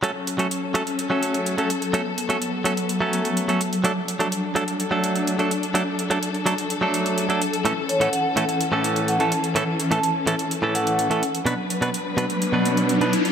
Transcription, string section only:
0.04 7.61 F#3 medium
0.04 1.92 C#4 medium
0.04 3.81 A4 medium
1.94 3.83 B3 medium
3.85 7.62 D4 medium
3.85 11.42 A4 medium
7.65 11.43 E3 medium
7.65 11.43 C#4 medium
11.46 13.31 F#3 medium
11.46 13.31 D4 medium
11.46 13.31 B4 medium

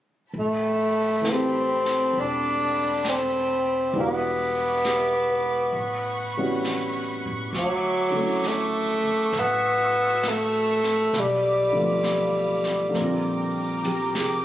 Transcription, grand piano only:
1.21 3.91 E3 soft
1.21 3.94 A3 soft
1.27 3.96 C4 soft
1.27 3.95 B4 soft
1.32 3.98 G4 soft
3.93 5.73 E3 soft
3.93 5.74 G3 soft
3.93 5.74 B3 soft
3.93 5.75 D4 soft
3.98 5.76 F#4 soft
4.86 5.57 G4 soft
5.30 5.93 B4 soft
6.37 7.54 E3 soft
6.37 7.55 G3 soft
6.37 7.55 B3 soft
6.37 7.55 C#4 soft
6.37 7.56 F#4 medium
8.10 11.11 D3 soft
8.10 11.13 F#3 soft
8.16 11.14 A3 soft
8.16 11.15 C#4 soft
8.21 11.17 E4 soft
11.71 12.87 D3 soft
11.71 12.90 F3 soft
11.76 12.94 A3 soft
11.76 12.96 B3 soft
11.82 12.97 F4 soft
12.89 14.45 D3 soft
12.89 14.45 F3 soft
12.95 14.45 A#3 soft
12.95 14.45 C4 soft
13.00 14.45 F4 soft
13.85 14.43 G4 soft
14.15 14.45 G#4 soft

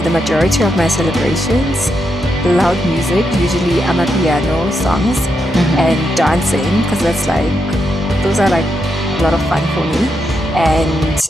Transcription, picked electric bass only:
0.00 0.43 D2 loud
0.41 0.71 G1 loud
0.78 1.08 G1 medium
1.16 1.45 G1 loud
1.51 1.80 G1 medium
1.87 2.17 G1 loud
2.24 2.54 G1 medium
2.61 2.91 G1 loud
2.97 3.27 B1 medium
3.34 3.64 C2 medium
3.71 4.00 C2 medium
4.08 4.68 C2 medium
4.81 5.10 C2 medium
5.17 5.47 C2 medium
5.54 6.14 C2 medium
6.27 6.57 G1 medium
6.64 6.94 G1 medium
7.00 7.30 G1 medium
7.36 7.66 G1 medium
7.74 8.04 G1 loud
8.10 8.40 G1 medium
8.45 8.76 G1 medium
8.82 9.12 G1 medium
9.20 9.50 D2 loud
9.54 9.85 D2 medium
9.93 10.53 D2 medium
10.66 10.96 D2 medium
11.02 11.21 D2 medium

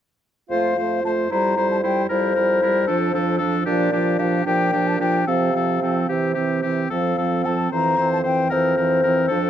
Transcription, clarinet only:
0.49 0.76 F4 soft
0.76 1.02 F4 soft
1.03 1.29 F4 soft
1.30 1.55 E4 soft
1.56 1.82 E4 soft
1.83 2.08 E4 soft
2.09 2.35 E4 soft
2.36 2.61 E4 soft
2.61 2.87 E4 soft
2.88 3.13 D4 soft
3.14 3.39 D4 soft
3.40 3.65 D4 soft
3.65 3.91 D4 medium
3.92 4.18 D4 soft
4.18 4.45 D4 soft
4.45 4.72 D4 soft
4.72 4.99 D4 soft
4.99 5.27 D4 soft
5.27 5.53 C4 soft
5.54 5.81 C4 soft
5.81 6.09 C4 soft
6.09 6.35 C4 soft
6.35 6.63 C4 soft
6.64 6.91 C4 soft
6.91 7.18 C4 soft
7.19 7.45 C4 soft
7.46 7.72 C4 soft
7.73 7.98 C4 soft
7.99 8.24 C4 soft
8.24 8.51 C4 soft
8.51 8.77 C4 soft
8.78 9.03 C4 soft
9.04 9.30 C4 soft
9.30 9.49 D4 soft

